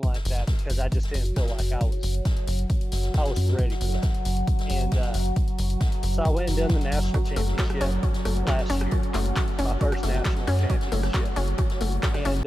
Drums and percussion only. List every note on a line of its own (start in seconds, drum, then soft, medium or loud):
0.03 kick loud
0.03 closed hi-hat medium
0.14 snare medium
0.14 closed hi-hat medium
0.25 closed hi-hat medium
0.25 open hi-hat loud
0.37 snare soft
0.37 closed hi-hat medium
0.47 kick loud
0.47 snare loud
0.47 closed hi-hat medium
0.59 closed hi-hat medium
0.70 closed hi-hat medium
0.70 open hi-hat loud
0.81 closed hi-hat medium
0.92 kick loud
0.92 closed hi-hat medium
1.03 snare soft
1.03 closed hi-hat medium
1.14 closed hi-hat medium
1.14 open hi-hat loud
1.25 closed hi-hat medium
1.25 closed hi-hat soft
1.36 kick loud
1.36 snare loud
1.36 closed hi-hat medium
1.48 snare soft
1.48 closed hi-hat medium
1.58 closed hi-hat medium
1.58 open hi-hat loud
1.70 closed hi-hat medium
1.70 closed hi-hat soft
1.81 kick loud
1.81 closed hi-hat medium
1.92 closed hi-hat medium
2.03 closed hi-hat medium
2.03 open hi-hat loud
2.14 closed hi-hat soft
2.14 closed hi-hat medium
2.25 kick loud
2.25 snare loud
2.25 closed hi-hat medium
2.37 closed hi-hat medium
2.47 closed hi-hat medium
2.47 open hi-hat loud
2.59 closed hi-hat medium
2.70 kick loud
2.70 closed hi-hat medium
2.81 closed hi-hat soft
2.81 closed hi-hat medium
2.92 snare soft
2.92 closed hi-hat medium
2.92 open hi-hat loud
3.03 snare soft
3.03 closed hi-hat medium
3.14 kick loud
3.14 snare loud
3.14 closed hi-hat medium
3.26 snare soft
3.26 closed hi-hat medium
3.36 closed hi-hat medium
3.36 open hi-hat loud
3.48 snare soft
3.48 closed hi-hat medium
3.58 kick loud
3.58 closed hi-hat medium
3.70 snare soft
3.70 closed hi-hat medium
3.81 closed hi-hat medium
3.81 open hi-hat loud
3.92 snare soft
3.92 closed hi-hat medium
4.02 kick loud
4.02 snare loud
4.02 closed hi-hat medium
4.14 closed hi-hat medium
4.25 closed hi-hat medium
4.25 open hi-hat loud
4.37 closed hi-hat medium
4.47 kick loud
4.47 closed hi-hat medium
4.59 snare medium
4.59 closed hi-hat medium
4.69 closed hi-hat medium
4.69 open hi-hat loud
4.81 closed hi-hat soft
4.81 closed hi-hat medium
4.91 kick loud
4.91 snare loud
4.91 closed hi-hat medium
5.03 snare soft
5.03 closed hi-hat medium
5.14 closed hi-hat medium
5.14 open hi-hat loud
5.25 closed hi-hat soft
5.25 closed hi-hat medium
5.36 kick loud
5.36 closed hi-hat medium
5.48 closed hi-hat medium
5.58 closed hi-hat medium
5.58 open hi-hat loud
5.70 closed hi-hat soft
5.70 closed hi-hat medium
5.80 kick loud
5.80 snare loud
5.80 closed hi-hat medium
5.80 closed hi-hat loud
5.92 closed hi-hat soft
6.03 closed hi-hat medium
6.03 open hi-hat loud
6.14 closed hi-hat medium
6.25 kick loud
6.25 closed hi-hat medium
6.37 closed hi-hat soft
6.47 snare soft
6.47 closed hi-hat medium
6.47 open hi-hat loud
6.58 snare soft
6.58 closed hi-hat medium
6.69 kick loud
6.69 snare loud
6.69 closed hi-hat medium
6.81 snare soft
6.81 closed hi-hat medium
6.92 closed hi-hat medium
6.92 open hi-hat loud
7.03 snare medium
7.03 closed hi-hat medium
7.14 kick loud
7.14 cross-stick medium
7.14 closed hi-hat medium
7.25 snare soft
7.25 closed hi-hat soft
7.36 closed hi-hat medium
7.36 open hi-hat loud
7.48 snare soft
7.48 closed hi-hat medium
7.58 kick loud
7.58 snare loud
7.58 clap loud
7.58 closed hi-hat medium
7.70 cross-stick medium
7.70 closed hi-hat medium
7.80 closed hi-hat medium
7.80 open hi-hat loud
7.92 closed hi-hat medium
8.03 kick loud
8.03 closed hi-hat medium
8.14 snare medium
8.14 closed hi-hat medium
8.25 cross-stick medium
8.25 closed hi-hat medium
8.25 open hi-hat loud
8.37 closed hi-hat soft
8.47 kick loud
8.47 snare loud
8.47 clap loud
8.47 closed hi-hat medium
8.58 snare soft
8.58 closed hi-hat soft
8.70 closed hi-hat medium
8.70 open hi-hat loud
8.81 cross-stick medium
8.81 closed hi-hat soft
8.81 closed hi-hat medium
8.91 kick loud
8.91 closed hi-hat medium
9.03 closed hi-hat soft
9.14 clap medium
9.14 closed hi-hat medium
9.14 open hi-hat loud
9.24 closed hi-hat soft
9.24 closed hi-hat medium
9.36 kick loud
9.36 cross-stick medium
9.36 snare loud
9.36 clap loud
9.36 closed hi-hat medium
9.48 closed hi-hat soft
9.59 closed hi-hat medium
9.59 open hi-hat loud
9.70 closed hi-hat medium
9.81 kick loud
9.81 closed hi-hat medium
9.92 cross-stick medium
9.92 closed hi-hat soft
10.03 snare soft
10.03 closed hi-hat medium
10.03 open hi-hat loud
10.14 snare soft
10.14 closed hi-hat soft
10.24 kick loud
10.24 snare loud
10.24 clap loud
10.24 closed hi-hat medium
10.36 snare soft
10.36 closed hi-hat soft
10.47 cross-stick medium
10.47 closed hi-hat medium
10.47 open hi-hat loud
10.59 snare medium
10.59 closed hi-hat soft
10.70 kick loud
10.70 closed hi-hat medium
10.81 snare medium
10.81 closed hi-hat medium
10.92 closed hi-hat medium
10.92 open hi-hat loud
11.03 cross-stick medium
11.03 snare medium
11.03 closed hi-hat medium
11.14 kick loud
11.14 snare loud
11.14 clap loud
11.14 closed hi-hat medium
11.25 closed hi-hat medium
11.36 closed hi-hat medium
11.36 open hi-hat loud
11.48 closed hi-hat medium
11.58 kick loud
11.58 cross-stick medium
11.58 closed hi-hat medium
11.70 snare soft
11.70 closed hi-hat medium
11.81 closed hi-hat medium
11.81 open hi-hat loud
11.92 closed hi-hat medium
11.92 closed hi-hat soft
12.03 kick loud
12.03 snare loud
12.03 clap loud
12.03 closed hi-hat medium
12.14 cross-stick medium
12.14 snare soft
12.14 closed hi-hat soft
12.25 closed hi-hat medium
12.25 open hi-hat loud
12.37 snare soft
12.37 closed hi-hat medium